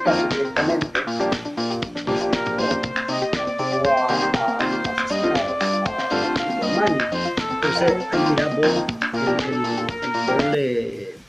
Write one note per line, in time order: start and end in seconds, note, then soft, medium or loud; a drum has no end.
0.05 0.19 F2 medium
0.05 0.23 D#3 medium
0.05 0.24 F3 medium
0.05 0.24 A#3 medium
0.05 0.24 C4 medium
0.05 0.18 D#4 medium
0.05 0.24 F4 loud
0.05 0.56 A#4 medium
0.05 open hi-hat loud
0.19 0.29 F1 soft
0.19 0.24 F4 loud
0.19 closed hi-hat medium
0.31 0.39 F1 medium
0.31 0.40 A#3 loud
0.31 kick loud
0.31 snare loud
0.31 closed hi-hat loud
0.44 0.49 C4 loud
0.44 closed hi-hat medium
0.56 0.72 F2 medium
0.56 0.74 D#3 medium
0.56 0.74 F3 medium
0.56 0.74 A#3 medium
0.56 0.74 C4 medium
0.56 0.62 D#4 medium
0.56 0.74 D#4 medium
0.56 finger snap loud
0.56 open hi-hat loud
0.69 0.75 F4 medium
0.69 closed hi-hat medium
0.81 0.90 A#1 loud
0.81 0.87 A#3 medium
0.81 kick loud
0.81 closed hi-hat medium
0.95 1.03 D4 medium
0.95 finger snap medium
0.95 closed hi-hat medium
1.07 1.19 A#2 medium
1.07 1.19 F4 medium
1.07 open hi-hat loud
1.19 1.30 A#1 soft
1.19 1.30 F3 medium
1.19 1.30 G3 medium
1.19 1.30 A#3 medium
1.19 1.31 D4 medium
1.19 1.25 G4 loud
1.19 1.31 G4 loud
1.19 closed hi-hat medium
1.32 1.48 A#1 medium
1.32 1.41 A#3 loud
1.32 kick loud
1.32 snare loud
1.32 closed hi-hat medium
1.45 1.50 D4 loud
1.45 closed hi-hat medium
1.57 1.84 A#2 loud
1.57 1.63 F4 medium
1.57 open hi-hat loud
1.70 1.75 G4 medium
1.70 closed hi-hat medium
1.82 2.09 A#1 medium
1.82 1.88 A#3 loud
1.82 kick loud
1.82 closed hi-hat medium
1.95 2.04 D4 medium
1.95 snare soft
1.95 closed hi-hat medium
2.07 2.16 A#2 loud
2.07 2.17 F3 medium
2.07 2.18 G3 medium
2.07 2.18 A#3 medium
2.07 2.18 D4 medium
2.07 2.18 G4 loud
2.07 2.17 D5 medium
2.07 open hi-hat loud
2.07 high tom medium
2.20 2.30 A#1 soft
2.20 2.81 F3 medium
2.20 2.82 G3 medium
2.20 2.82 A#3 medium
2.20 2.82 D4 medium
2.20 2.26 F4 medium
2.20 2.82 G4 medium
2.20 closed hi-hat medium
2.33 2.59 A#1 medium
2.33 2.45 F4 medium
2.33 2.56 A#4 medium
2.33 kick loud
2.33 snare medium
2.33 snare loud
2.33 closed hi-hat medium
2.46 2.57 F4 medium
2.46 closed hi-hat medium
2.46 mid tom medium
2.58 2.66 A#2 medium
2.58 2.70 A#3 loud
2.58 3.09 C5 loud
2.58 open hi-hat loud
2.70 2.76 A#3 loud
2.70 closed hi-hat medium
2.70 mid tom medium
2.83 2.91 C2 loud
2.83 2.89 A#3 medium
2.83 kick loud
2.83 closed hi-hat loud
2.83 high conga medium
2.83 cabasa medium
2.96 3.05 C4 medium
2.96 finger snap medium
2.96 closed hi-hat medium
2.96 cabasa soft
3.08 3.24 C3 medium
3.08 3.21 D#4 medium
3.08 3.34 D#5 medium
3.08 open hi-hat loud
3.08 cabasa loud
3.21 3.27 G4 loud
3.21 closed hi-hat medium
3.21 cabasa soft
3.33 3.49 C2 medium
3.33 3.43 A#3 loud
3.33 3.84 D5 loud
3.33 kick loud
3.33 snare loud
3.33 closed hi-hat medium
3.33 cabasa medium
3.46 3.52 C4 loud
3.46 closed hi-hat medium
3.46 cabasa soft
3.59 3.86 C3 loud
3.59 3.64 D#4 medium
3.59 open hi-hat loud
3.59 cabasa loud
3.72 3.77 G4 medium
3.72 closed hi-hat medium
3.72 cabasa soft
3.84 3.92 C2 medium
3.84 3.90 A#3 loud
3.84 4.31 C5 loud
3.84 kick loud
3.84 closed hi-hat medium
3.84 cabasa soft
3.97 4.06 C4 medium
3.97 closed hi-hat medium
3.97 cabasa soft
4.08 4.22 C3 medium
4.08 4.27 D#3 loud
4.08 4.27 G3 medium
4.08 4.27 A#3 medium
4.08 4.27 C4 medium
4.08 4.22 D#4 medium
4.08 4.27 G4 loud
4.08 open hi-hat loud
4.08 cabasa loud
4.22 4.32 C2 soft
4.22 4.27 G4 loud
4.22 closed hi-hat medium
4.22 cabasa soft
4.34 4.42 C2 medium
4.34 4.44 A#3 loud
4.34 4.60 A#4 medium
4.34 kick loud
4.34 snare loud
4.34 closed hi-hat loud
4.34 cabasa medium
4.47 4.53 C4 loud
4.47 closed hi-hat medium
4.47 high conga medium
4.47 cabasa soft
4.59 4.76 C3 medium
4.59 4.77 D#3 medium
4.59 4.77 G3 medium
4.59 4.77 A#3 medium
4.59 4.78 C4 medium
4.59 4.65 D#4 medium
4.59 4.78 F4 medium
4.59 5.10 C5 loud
4.59 finger snap medium
4.59 open hi-hat loud
4.59 cabasa medium
4.72 4.78 G4 medium
4.72 closed hi-hat medium
4.72 cabasa soft
4.84 4.93 G1 loud
4.84 4.90 A3 medium
4.84 kick loud
4.84 closed hi-hat medium
4.84 high conga loud
4.84 cabasa medium
4.98 5.07 C4 medium
4.98 finger snap medium
4.98 closed hi-hat medium
4.98 cabasa soft
5.09 5.23 G2 medium
5.09 5.23 D4 medium
5.09 5.36 D#5 medium
5.09 open hi-hat loud
5.09 cabasa loud
5.23 5.33 G1 soft
5.23 5.34 D3 medium
5.23 5.34 G3 medium
5.23 5.34 A3 medium
5.23 5.34 C4 medium
5.23 5.28 F4 loud
5.23 5.34 F4 loud
5.23 closed hi-hat medium
5.23 cabasa soft
5.35 5.51 G1 medium
5.35 5.45 A3 loud
5.35 5.86 D5 loud
5.35 kick loud
5.35 snare loud
5.35 closed hi-hat medium
5.35 cabasa medium
5.48 5.54 C4 loud
5.48 closed hi-hat medium
5.60 5.87 G2 loud
5.60 5.66 D4 medium
5.60 finger snap medium
5.60 open hi-hat loud
5.60 cabasa medium
5.73 5.79 F4 medium
5.73 closed hi-hat medium
5.73 cabasa soft
5.85 5.94 G1 medium
5.85 5.91 A3 loud
5.85 6.33 C5 loud
5.85 kick loud
5.85 closed hi-hat medium
5.85 cabasa soft
5.98 6.07 C4 medium
5.98 snare soft
5.98 closed hi-hat medium
5.98 cabasa soft
6.10 6.24 G2 medium
6.10 6.21 D3 medium
6.10 6.21 G3 medium
6.10 6.21 A3 medium
6.10 6.21 C4 medium
6.10 6.23 D4 medium
6.10 6.21 F4 loud
6.10 open hi-hat loud
6.10 cabasa loud
6.23 6.34 G1 soft
6.23 6.85 D3 medium
6.23 6.85 G3 medium
6.23 6.85 A3 medium
6.23 6.86 C4 medium
6.23 6.29 F4 loud
6.23 6.86 F4 medium
6.23 closed hi-hat medium
6.23 cabasa soft
6.36 6.44 G1 medium
6.36 6.45 A3 loud
6.36 6.62 F5 loud
6.36 kick loud
6.36 snare loud
6.36 closed hi-hat medium
6.36 cabasa medium
6.49 6.54 C4 loud
6.49 closed hi-hat medium
6.49 high conga loud
6.49 cabasa soft
6.61 6.77 G2 medium
6.61 6.67 D4 medium
6.61 7.12 D#5 loud
6.61 open hi-hat loud
6.61 cabasa medium
6.74 6.80 F4 medium
6.74 closed hi-hat medium
6.74 high conga medium
6.74 cabasa soft
6.86 6.95 F1 loud
6.86 6.92 A#3 medium
6.86 kick loud
6.86 closed hi-hat medium
6.86 high conga medium
6.86 cabasa medium
7.00 7.08 C4 medium
7.00 finger snap medium
7.00 closed hi-hat medium
7.00 cabasa soft
7.12 7.27 F2 medium
7.12 7.24 D#4 medium
7.12 7.36 C5 medium
7.12 open hi-hat loud
7.12 cabasa medium
7.25 7.30 F4 loud
7.25 closed hi-hat medium
7.25 cabasa soft
7.37 7.53 F1 medium
7.37 7.46 A#3 loud
7.37 7.63 A4 loud
7.37 kick loud
7.37 snare loud
7.37 closed hi-hat medium
7.37 cabasa medium
7.50 7.55 C4 loud
7.50 closed hi-hat medium
7.50 cabasa soft
7.62 7.90 F2 loud
7.62 7.68 D#4 medium
7.62 7.88 A#4 loud
7.62 finger snap medium
7.62 snare soft
7.62 open hi-hat loud
7.62 cabasa medium
7.75 7.80 F4 medium
7.75 closed hi-hat medium
7.75 cabasa soft
7.87 7.96 F1 medium
7.87 7.93 A#3 loud
7.87 8.13 A4 loud
7.87 kick loud
7.87 closed hi-hat medium
7.87 cabasa soft
8.00 8.09 C4 medium
8.00 closed hi-hat medium
8.00 cabasa soft
8.12 8.25 F2 medium
8.12 8.30 D#3 loud
8.12 8.31 F3 medium
8.12 8.31 A#3 medium
8.12 8.31 C4 medium
8.12 8.25 D#4 medium
8.12 8.31 F4 loud
8.12 8.38 G4 medium
8.12 open hi-hat loud
8.12 cabasa loud
8.26 8.35 F1 soft
8.26 8.31 F4 loud
8.26 closed hi-hat medium
8.26 cabasa soft
8.37 8.46 F1 medium
8.37 8.47 A#3 loud
8.37 8.63 D#5 medium
8.37 kick loud
8.37 snare loud
8.37 closed hi-hat medium
8.37 cabasa medium
8.51 8.56 C4 loud
8.51 closed hi-hat medium
8.51 high conga loud
8.51 cabasa soft
8.63 8.79 F2 medium
8.63 8.81 D#3 medium
8.63 8.81 F3 medium
8.63 8.81 A#3 medium
8.63 8.81 C4 medium
8.63 8.69 D#4 medium
8.63 8.81 D#4 medium
8.63 finger snap medium
8.63 open hi-hat loud
8.63 cabasa medium
8.76 8.81 F4 medium
8.76 closed hi-hat medium
8.76 cabasa soft
8.88 8.97 A#1 loud
8.88 8.94 A#3 medium
8.88 kick loud
8.88 closed hi-hat medium
8.88 high conga medium
8.88 cabasa soft
9.01 9.10 D4 medium
9.01 finger snap medium
9.01 closed hi-hat medium
9.01 cabasa soft
9.13 9.26 A#2 medium
9.13 9.26 F4 medium
9.13 9.37 A#4 medium
9.13 open hi-hat loud
9.13 cabasa medium
9.26 9.36 A#1 soft
9.26 9.37 F3 medium
9.26 9.37 G3 medium
9.26 9.37 A#3 medium
9.26 9.37 D4 medium
9.26 9.32 G4 loud
9.26 9.38 G4 medium
9.26 closed hi-hat medium
9.26 cabasa soft
9.39 9.54 A#1 medium
9.39 9.48 A#3 loud
9.39 9.86 A4 loud
9.39 kick loud
9.39 snare loud
9.39 closed hi-hat medium
9.39 cabasa medium
9.52 9.57 D4 loud
9.52 closed hi-hat medium
9.52 cabasa soft
9.64 9.90 A#2 medium
9.64 9.70 F4 medium
9.64 open hi-hat loud
9.64 cabasa medium
9.77 9.82 G4 medium
9.77 closed hi-hat medium
9.77 cabasa soft
9.89 9.97 A#1 medium
9.89 9.95 A#3 loud
9.89 10.40 A#4 loud
9.89 kick loud
9.89 closed hi-hat medium
9.89 cabasa soft
10.02 10.11 D4 medium
10.02 snare soft
10.02 closed hi-hat medium
10.02 cabasa soft
10.14 10.27 A#2 medium
10.14 10.27 F4 medium
10.14 open hi-hat loud
10.14 cabasa medium
10.27 10.37 A#1 soft
10.27 10.55 F3 medium
10.27 10.55 G3 medium
10.27 10.55 A#3 medium
10.27 10.55 D4 medium
10.27 10.33 G4 loud
10.27 10.55 G4 medium
10.27 closed hi-hat medium
10.27 cabasa soft
10.39 10.48 A#1 medium
10.39 10.49 A#3 loud
10.39 10.55 F5 loud
10.39 kick loud
10.39 snare loud
10.39 closed hi-hat medium
10.39 cabasa soft